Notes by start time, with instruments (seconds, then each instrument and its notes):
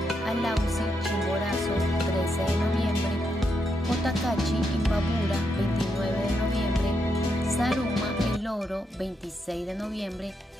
Already playing: fingered electric bass E2, string section C3 G3 E4, grand piano E3 C4 E4 G4
0.09 grand piano C4 E4 G4, clean electric guitar B4, cross-stick, closed hi-hat
0.57 fingered electric bass E2, string section B2 G#3, grand piano E3, kick, closed hi-hat
1.04 clean electric guitar G#4, closed hi-hat
1.52 grand piano B3 E4 G#4, closed hi-hat
1.76 fingered electric bass E2
2.00 cross-stick, closed hi-hat
2.47 fingered electric bass E2, grand piano B3 E4 G#4, closed hi-hat
2.95 closed hi-hat
3.42 fingered electric bass E2, grand piano B3 E4 G#4, kick, closed hi-hat
3.91 snare
4.15 snare
4.37 fingered electric bass D2, grand piano E3, snare
4.62 snare
4.85 fingered electric bass E2, string section B2 G#3 E4, grand piano E3, kick, crash
5.33 grand piano B3, closed hi-hat
5.57 fingered electric bass A1
5.80 grand piano G#4, snare, closed hi-hat
6.28 fingered electric bass B1, grand piano B3, closed hi-hat
6.76 fingered electric bass E2, grand piano G#4, kick, closed hi-hat
7.23 grand piano B3, closed hi-hat
7.71 grand piano B4, clean electric guitar D5, snare
7.95 snare
8.19 fingered electric bass B1, grand piano B3, snare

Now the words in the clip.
Alausi, Chimborazo, 13 de noviembre. Cotacachi, Imbabura, 29 de noviembre. Saruma, El Oro, 26 de noviembre.